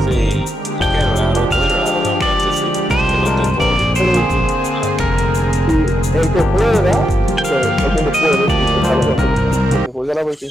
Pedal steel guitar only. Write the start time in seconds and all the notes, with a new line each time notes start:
Already playing: A#4
0.82 G5
1.52 F5
2.22 D5
2.91 C5
3.60 D5
3.96 C5
5.00 A#4
7.38 G5
7.45 F5
8.14 D#5
8.50 D5
9.19 A#4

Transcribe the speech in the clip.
Sí, qué raro, muy raro realmente, sí. Que no te código, Pero en fin, muy raro. si el que pueda, que todo el mundo puede, si usted sabe dónde buscar, que se juegue la versión